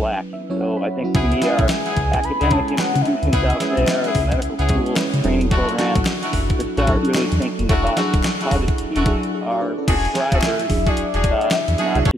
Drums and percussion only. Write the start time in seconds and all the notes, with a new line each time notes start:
1.15 kick, closed hi-hat
1.32 closed hi-hat
1.42 snare, closed hi-hat
1.59 kick, closed hi-hat
1.69 snare, clap, closed hi-hat
1.86 closed hi-hat
1.96 kick, closed hi-hat
2.13 kick, closed hi-hat
2.24 closed hi-hat
2.41 closed hi-hat
2.51 kick, closed hi-hat
2.68 closed hi-hat
2.78 snare, clap, closed hi-hat
2.95 closed hi-hat
3.05 closed hi-hat
3.23 closed hi-hat
3.33 kick, closed hi-hat
3.50 closed hi-hat
3.60 snare, closed hi-hat
3.77 closed hi-hat
3.88 snare, clap, closed hi-hat
4.04 closed hi-hat
4.15 kick, open hi-hat
4.32 kick, closed hi-hat
4.42 closed hi-hat
4.59 closed hi-hat
4.69 kick, closed hi-hat
4.86 closed hi-hat
4.96 snare, clap, closed hi-hat
5.14 closed hi-hat
5.24 closed hi-hat
5.41 closed hi-hat
5.51 kick, closed hi-hat
5.69 closed hi-hat
5.78 snare, closed hi-hat
5.96 kick, closed hi-hat
6.05 snare, clap, closed hi-hat
6.23 closed hi-hat
6.33 kick, open hi-hat
6.50 kick, closed hi-hat
6.60 closed hi-hat
6.77 closed hi-hat
6.87 kick, closed hi-hat
7.05 closed hi-hat
7.14 snare, clap, closed hi-hat
7.32 closed hi-hat
7.42 closed hi-hat
7.59 closed hi-hat
7.69 kick, closed hi-hat
7.87 closed hi-hat
7.97 snare, closed hi-hat
8.14 kick, closed hi-hat
8.23 snare, clap, closed hi-hat
8.41 closed hi-hat
8.51 kick, open hi-hat
8.68 kick, closed hi-hat
8.78 closed hi-hat
8.96 closed hi-hat
9.06 kick, closed hi-hat
9.23 closed hi-hat
9.88 kick, closed hi-hat, crash
10.05 closed hi-hat
10.15 snare, closed hi-hat
10.32 kick, closed hi-hat
10.42 snare, clap, closed hi-hat
10.59 closed hi-hat
10.70 kick, open hi-hat
10.87 kick, closed hi-hat
10.97 closed hi-hat
11.14 closed hi-hat
11.24 kick, closed hi-hat
11.41 closed hi-hat
11.51 snare, clap, closed hi-hat
11.68 closed hi-hat
11.78 closed hi-hat
11.95 closed hi-hat
12.05 kick, closed hi-hat